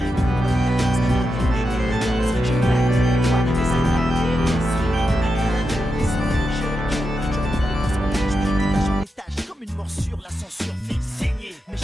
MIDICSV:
0, 0, Header, 1, 2, 480
1, 0, Start_track
1, 0, Key_signature, 1, "major"
1, 0, Tempo, 549451
1, 1073, Time_signature, 4, 2, 24, 8
1, 3946, Tempo, 560224
1, 7816, End_track
2, 0, Start_track
2, 0, Title_t, "Pipe organ"
2, 0, Program_c, 0, 19
2, 0, Note_on_c, 0, 67, 73
2, 89, Note_off_c, 0, 67, 0
2, 105, Note_on_c, 0, 47, 88
2, 110, Note_on_c, 0, 35, 82
2, 231, Note_on_c, 0, 59, 69
2, 338, Note_off_c, 0, 59, 0
2, 352, Note_on_c, 0, 67, 68
2, 459, Note_off_c, 0, 67, 0
2, 478, Note_on_c, 0, 79, 91
2, 583, Note_off_c, 0, 79, 0
2, 587, Note_on_c, 0, 71, 80
2, 697, Note_off_c, 0, 71, 0
2, 714, Note_on_c, 0, 79, 80
2, 821, Note_off_c, 0, 79, 0
2, 832, Note_on_c, 0, 74, 77
2, 940, Note_off_c, 0, 74, 0
2, 957, Note_on_c, 0, 67, 68
2, 1043, Note_off_c, 0, 47, 0
2, 1046, Note_off_c, 0, 35, 0
2, 1058, Note_off_c, 0, 67, 0
2, 1073, Note_on_c, 0, 33, 90
2, 1073, Note_on_c, 0, 45, 96
2, 1193, Note_on_c, 0, 60, 74
2, 1301, Note_off_c, 0, 60, 0
2, 1313, Note_on_c, 0, 69, 75
2, 1420, Note_off_c, 0, 69, 0
2, 1437, Note_on_c, 0, 78, 78
2, 1543, Note_off_c, 0, 78, 0
2, 1554, Note_on_c, 0, 72, 79
2, 1661, Note_off_c, 0, 72, 0
2, 1673, Note_on_c, 0, 81, 98
2, 1781, Note_off_c, 0, 81, 0
2, 1795, Note_on_c, 0, 78, 80
2, 1902, Note_off_c, 0, 78, 0
2, 1909, Note_on_c, 0, 72, 81
2, 2005, Note_off_c, 0, 33, 0
2, 2005, Note_off_c, 0, 45, 0
2, 2013, Note_off_c, 0, 72, 0
2, 2037, Note_on_c, 0, 35, 101
2, 2038, Note_on_c, 0, 47, 96
2, 2160, Note_on_c, 0, 62, 75
2, 2265, Note_off_c, 0, 62, 0
2, 2278, Note_on_c, 0, 67, 77
2, 2384, Note_off_c, 0, 67, 0
2, 2395, Note_on_c, 0, 79, 105
2, 2502, Note_off_c, 0, 79, 0
2, 2522, Note_on_c, 0, 74, 91
2, 2627, Note_off_c, 0, 74, 0
2, 2641, Note_on_c, 0, 79, 86
2, 2746, Note_off_c, 0, 79, 0
2, 2768, Note_on_c, 0, 71, 88
2, 2870, Note_off_c, 0, 71, 0
2, 2883, Note_on_c, 0, 67, 87
2, 2967, Note_off_c, 0, 35, 0
2, 2968, Note_off_c, 0, 47, 0
2, 2981, Note_off_c, 0, 67, 0
2, 3003, Note_on_c, 0, 28, 114
2, 3006, Note_on_c, 0, 40, 118
2, 3117, Note_on_c, 0, 64, 84
2, 3221, Note_off_c, 0, 64, 0
2, 3230, Note_on_c, 0, 67, 87
2, 3336, Note_off_c, 0, 67, 0
2, 3349, Note_on_c, 0, 79, 115
2, 3455, Note_off_c, 0, 79, 0
2, 3466, Note_on_c, 0, 76, 93
2, 3573, Note_off_c, 0, 76, 0
2, 3579, Note_on_c, 0, 79, 93
2, 3688, Note_off_c, 0, 79, 0
2, 3702, Note_on_c, 0, 71, 91
2, 3810, Note_off_c, 0, 71, 0
2, 3821, Note_on_c, 0, 67, 96
2, 3922, Note_off_c, 0, 28, 0
2, 3924, Note_off_c, 0, 40, 0
2, 3925, Note_off_c, 0, 67, 0
2, 3945, Note_on_c, 0, 33, 112
2, 3946, Note_on_c, 0, 45, 107
2, 4061, Note_on_c, 0, 64, 83
2, 4169, Note_off_c, 0, 64, 0
2, 4188, Note_on_c, 0, 69, 90
2, 4293, Note_off_c, 0, 69, 0
2, 4298, Note_on_c, 0, 79, 86
2, 4406, Note_off_c, 0, 79, 0
2, 4425, Note_on_c, 0, 76, 89
2, 4530, Note_off_c, 0, 76, 0
2, 4544, Note_on_c, 0, 81, 109
2, 4649, Note_off_c, 0, 81, 0
2, 4657, Note_on_c, 0, 79, 85
2, 4765, Note_off_c, 0, 79, 0
2, 4783, Note_on_c, 0, 72, 82
2, 4870, Note_off_c, 0, 33, 0
2, 4870, Note_off_c, 0, 45, 0
2, 4884, Note_off_c, 0, 72, 0
2, 4900, Note_on_c, 0, 26, 97
2, 4900, Note_on_c, 0, 38, 100
2, 5026, Note_on_c, 0, 62, 72
2, 5131, Note_off_c, 0, 62, 0
2, 5148, Note_on_c, 0, 69, 76
2, 5253, Note_off_c, 0, 69, 0
2, 5268, Note_on_c, 0, 78, 76
2, 5373, Note_off_c, 0, 78, 0
2, 5387, Note_on_c, 0, 74, 80
2, 5493, Note_off_c, 0, 74, 0
2, 5499, Note_on_c, 0, 81, 97
2, 5609, Note_off_c, 0, 81, 0
2, 5622, Note_on_c, 0, 78, 79
2, 5730, Note_off_c, 0, 78, 0
2, 5743, Note_on_c, 0, 74, 75
2, 5851, Note_off_c, 0, 74, 0
2, 5865, Note_on_c, 0, 45, 70
2, 5972, Note_off_c, 0, 45, 0
2, 5981, Note_on_c, 0, 62, 66
2, 6090, Note_off_c, 0, 62, 0
2, 6104, Note_on_c, 0, 69, 68
2, 6211, Note_off_c, 0, 69, 0
2, 6215, Note_on_c, 0, 78, 71
2, 6326, Note_off_c, 0, 78, 0
2, 6338, Note_on_c, 0, 74, 77
2, 6448, Note_off_c, 0, 74, 0
2, 6453, Note_on_c, 0, 81, 70
2, 6566, Note_off_c, 0, 81, 0
2, 6582, Note_on_c, 0, 78, 68
2, 6692, Note_off_c, 0, 78, 0
2, 6704, Note_on_c, 0, 74, 68
2, 6794, Note_off_c, 0, 26, 0
2, 6794, Note_off_c, 0, 38, 0
2, 6808, Note_off_c, 0, 74, 0
2, 6821, Note_on_c, 0, 31, 89
2, 6821, Note_on_c, 0, 43, 99
2, 6948, Note_on_c, 0, 62, 69
2, 7056, Note_off_c, 0, 62, 0
2, 7066, Note_on_c, 0, 71, 73
2, 7175, Note_off_c, 0, 71, 0
2, 7190, Note_on_c, 0, 79, 75
2, 7297, Note_off_c, 0, 79, 0
2, 7310, Note_on_c, 0, 74, 79
2, 7417, Note_off_c, 0, 74, 0
2, 7432, Note_on_c, 0, 83, 101
2, 7538, Note_off_c, 0, 83, 0
2, 7561, Note_on_c, 0, 79, 78
2, 7663, Note_off_c, 0, 79, 0
2, 7674, Note_on_c, 0, 74, 78
2, 7778, Note_off_c, 0, 74, 0
2, 7816, Note_off_c, 0, 31, 0
2, 7816, Note_off_c, 0, 43, 0
2, 7816, End_track
0, 0, End_of_file